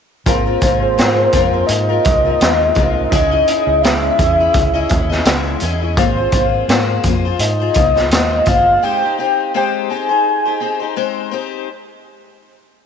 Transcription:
0.26 G#1 G#3 A#3 C4 F4 G#4 A#4 C5, kick, closed hi-hat
0.46 C4 F4 A#4
0.61 G#1 G#3 C4 F4 A#4, kick, closed hi-hat
0.81 A#3 F4 G#4 C5
0.98 G#2 G#3 C4 F4 A#4, snare, closed hi-hat
1.15 A#3 F4 G#4 C5
1.33 F2 G#3 C4 F4 A#4, kick, closed hi-hat
1.53 C4 F4 A#4
1.67 G#2 D#5, closed hi-hat
1.89 C4 F4 A#4
2.04 C2 G#3 C4 F4 A#4, kick, closed hi-hat
2.25 C4 F4 A#4
2.41 D#2 G#3 C4 F4 A#4, snare, closed hi-hat
2.75 C2 G#3 C4 F4, kick, closed hi-hat
2.79 A#4
3.10 C#2 C#3 G#3 C#4 E4 G#4 D#5, kick, closed hi-hat
3.31 C#4 E4 G#4 D#5
3.48 C#4 E4 G#4 D#5, closed hi-hat
3.66 C#2 C#4 E4 G#4 D#5
3.82 C#3 G#3 C#4 E4 G#4 E5, snare, closed hi-hat
4.02 C#4 E4 G#4 D#5
4.11 E5
4.18 E2 C#4 E4 G#4 D#5, kick, closed hi-hat
4.40 C#4 E4 G#4
4.54 C#2, kick, closed hi-hat
4.74 C#4 E4 G#4 D#5
4.89 D#2 C#4 E4 G#4 D#5, kick, closed hi-hat
5.10 C#4 E4 G#4 D#5, snare
5.25 C#2 C#3 G#3 C#4 E4 G#4, snare, closed hi-hat
5.60 E2 C#4 E4 G#4 D#5, closed hi-hat
5.81 C#4 E4 G#4 D#5
5.97 G#1 G#3 A#3 F4 G#4 C5, kick, closed hi-hat
6.17 F4 G#4 C5
6.32 G#1 A#3 F4 G#4 C5, kick, closed hi-hat
6.68 G#2 G#3 A#3 F4 G#4 C5, snare, closed hi-hat
7.03 F2 A#3 F4 G#4 C5, kick, closed hi-hat
7.25 F4 G#4 C5
7.39 G#2 D#5, closed hi-hat
7.60 F4 G#4 C5
7.74 C2 A#3 F4 G#4 C5, kick, closed hi-hat
7.95 F4 G#4 C5, snare
8.11 D#2 G#3 A#3 F4 G#4 C5, snare, closed hi-hat
8.46 G1 A#3 F4 G#4 C5 F5, kick, closed hi-hat
8.83 G#3 C4 D#4 G4 C5 G5
9.02 D#4 G4 C5
9.18 C4 D#4 G4 C5 G5
9.54 G#3 C4 D#4 G4 C5 G5
9.90 C4 D#4 G4 C5 G#5
10.09 D#4 C5
10.45 D#4 G4 C5
10.60 C4 D#4 G4 C5
10.80 D#4 G4 C5
10.96 G#3 C4 D#4 C5
11.31 C4 D#4 G4 C5

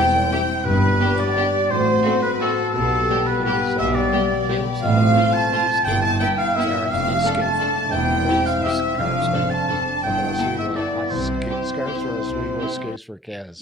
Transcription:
Already playing: E3 G3 C4 E4 G4 C5 G5
0.13 G3
0.32 C4 E4 G4
0.49 C5
0.65 G1 G2 D4 G4 B4
0.83 G3
1.00 B3 D4 G4 D5
1.18 G3 D5
1.36 B3 D4 G4
1.54 D5
1.70 A1 A2 C4 F#4 C5
1.88 C4
2.04 A3 C4 F#4 C5
2.23 C4 B4
2.41 A3 C4 F#4 A4
2.58 C5
2.74 B1 B2 B3 G4 A4
2.91 G3
3.09 G3 B3 G4 B4
3.27 G3 B4
3.44 G3 B3 G4 B4
3.63 B4
3.78 B1 B2 E5
3.95 G3 D5
4.12 G3 B3 G4 B4
4.31 G3
4.49 G3 B3 G4
4.65 B4
4.81 A1 A2 C4 F4 F5
4.99 A3
5.16 A3 C4 F4
5.34 A3 A5
5.52 A3 C4 F4
5.69 C5
5.85 G1 G2 B3 E4 G5
6.02 B3 A5
6.20 B3 E4 G5
6.38 B3 F5
6.56 B3 E4 E5
6.74 G4
6.89 F1 F2 A3 D4 F5
7.07 A3
7.24 A3 D4 A4
7.41 A3 A5
7.60 A3 D4 A4
7.77 A4
7.92 E1 E2 C4 E4 G5
8.10 G3
8.28 C4 E4 G4 C5
8.46 G3 F5
8.64 C4 E4 G4 E5
8.81 C5
8.97 F1 F2 C4 D4 F5
9.15 A3
9.32 C4 D4 A4 C5
9.50 A3 A5
9.69 C4 D4 A4
9.86 C5
10.02 G1 G2 B3 E4 G5
10.20 A3
10.38 B3 E4 A4 B4
10.57 A3 E5
10.75 B3 E4 A4 D5
10.94 B4
11.10 C2 C3 C4 E4 C5
11.30 G3
11.49 C4 E4 G4 C5
11.68 G3
11.87 C4 E4 G4
12.06 C5
12.24 C2 C3
12.42 G3
12.61 C4 E4 G4 C5
12.81 G3

